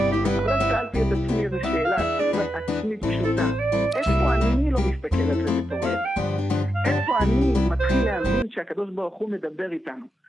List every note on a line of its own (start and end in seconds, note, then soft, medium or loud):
0.00 0.73 G1 loud
0.00 0.11 C3 medium
0.00 0.11 G3 medium
0.00 0.11 B3 medium
0.00 0.12 E4 medium
0.00 0.11 G4 medium
0.00 0.11 D5 loud
0.12 0.24 B3 medium
0.12 0.24 E4 medium
0.12 0.26 G4 medium
0.12 0.25 G4 medium
0.25 0.36 C3 loud
0.25 0.36 G3 loud
0.25 0.36 B3 loud
0.25 0.36 E4 loud
0.25 0.37 G4 loud
0.25 0.46 B4 medium
0.47 0.85 E5 loud
0.60 0.71 C3 medium
0.60 0.71 G3 loud
0.60 0.71 B3 loud
0.60 0.71 E4 loud
0.60 0.71 G4 loud
0.93 1.77 C2 medium
0.93 1.15 C3 medium
0.93 1.15 G3 medium
0.93 1.15 B3 medium
0.93 1.14 E4 medium
0.93 1.13 G4 medium
1.15 1.28 B3 soft
1.15 1.28 E4 soft
1.15 1.28 G4 medium
1.28 1.40 C3 medium
1.28 1.40 G3 medium
1.28 1.40 B3 medium
1.28 1.40 E4 medium
1.28 1.40 G4 medium
1.52 1.65 C5 medium
1.63 1.74 C3 medium
1.63 1.74 G3 medium
1.63 1.75 B3 medium
1.63 1.75 E4 medium
1.63 1.75 G4 medium
1.63 1.84 E5 medium
1.85 1.99 F5 loud
1.97 2.81 E2 medium
1.97 2.19 E3 medium
1.97 2.19 B3 medium
1.97 2.19 D4 medium
1.97 2.18 G#4 medium
1.97 2.21 E5 medium
2.19 2.32 B3 soft
2.19 2.32 D4 medium
2.19 2.32 G#4 medium
2.19 2.32 D5 medium
2.32 2.44 E3 medium
2.32 2.44 B3 medium
2.32 2.44 D4 medium
2.32 2.45 G#4 loud
2.32 2.85 B4 medium
2.68 2.79 E3 medium
2.68 2.79 B3 medium
2.68 2.79 D4 medium
2.68 2.79 G#4 medium
3.02 3.85 A1 medium
3.02 3.23 E3 medium
3.02 3.23 G3 medium
3.02 3.23 C4 medium
3.02 3.23 E4 medium
3.02 3.22 A4 medium
3.23 3.36 C4 soft
3.23 3.37 E4 soft
3.23 3.37 A4 medium
3.23 3.31 A4 medium
3.36 3.48 E3 medium
3.36 3.48 G3 medium
3.36 3.48 C4 medium
3.36 3.49 E4 medium
3.36 3.49 A4 medium
3.36 3.61 C5 medium
3.59 3.93 D5 loud
3.72 3.83 E3 medium
3.72 3.83 G3 medium
3.72 3.83 C4 medium
3.72 3.83 E4 medium
3.72 3.84 A4 medium
3.93 4.59 E5 loud
4.06 4.90 C2 medium
4.06 4.27 C3 medium
4.06 4.27 G3 medium
4.06 4.27 A#3 medium
4.06 4.27 E4 medium
4.06 4.26 G4 medium
4.27 4.40 A#3 soft
4.27 4.40 E4 soft
4.27 4.40 G4 medium
4.41 4.52 C3 medium
4.41 4.52 G3 medium
4.41 4.52 A#3 medium
4.41 4.53 E4 medium
4.41 4.53 G4 medium
4.76 4.87 C3 medium
4.76 4.88 G3 medium
4.76 4.88 A#3 medium
4.76 4.88 E4 medium
4.76 4.88 G4 medium
5.11 5.95 F2 medium
5.11 5.32 F3 medium
5.11 5.32 A3 medium
5.11 5.32 C4 medium
5.11 5.32 E4 medium
5.11 5.31 A4 medium
5.33 5.46 C4 soft
5.33 5.46 E4 medium
5.33 5.46 A4 medium
5.47 5.57 F3 medium
5.47 5.58 A3 medium
5.47 5.58 C4 loud
5.47 5.58 E4 medium
5.47 5.58 A4 medium
5.70 5.73 C5 medium
5.70 5.86 D5 medium
5.82 5.92 F3 medium
5.82 5.93 A3 medium
5.82 5.93 C4 medium
5.82 5.93 E4 loud
5.82 5.93 A4 medium
5.82 6.06 F5 medium
6.05 6.17 G5 medium
6.16 7.00 G2 medium
6.16 6.36 D3 medium
6.16 6.37 F3 medium
6.16 6.37 B3 medium
6.16 6.37 D4 medium
6.16 6.37 G4 medium
6.38 6.49 B3 soft
6.38 6.49 D4 medium
6.38 6.50 G4 medium
6.50 6.61 D3 medium
6.50 6.61 F3 medium
6.50 6.61 B3 medium
6.50 6.62 D4 medium
6.50 6.62 G4 medium
6.75 6.87 F5 medium
6.85 6.96 D3 medium
6.85 6.96 F3 medium
6.85 6.96 B3 medium
6.85 6.97 D4 medium
6.85 6.97 G4 medium
6.85 7.10 A5 loud
7.08 7.21 B5 loud
7.20 8.03 C2 medium
7.20 7.41 C3 medium
7.20 7.41 G3 medium
7.20 7.41 B3 medium
7.20 7.41 E4 medium
7.20 7.40 G4 medium
7.41 7.54 B3 soft
7.41 7.54 E4 soft
7.41 7.54 G4 medium
7.55 7.66 C3 medium
7.55 7.66 G3 medium
7.55 7.66 B3 medium
7.55 7.66 E4 loud
7.55 7.66 G4 medium
7.80 8.09 C5 loud
7.89 8.00 C3 medium
7.89 8.01 G3 medium
7.89 8.01 B3 medium
7.89 8.01 E4 loud
7.89 8.01 G4 medium
8.12 8.42 C5 loud
8.24 8.42 G1 medium
8.24 8.42 C3 medium
8.24 8.42 G3 medium
8.24 8.42 B3 medium
8.24 8.42 E4 medium
8.24 8.42 G4 medium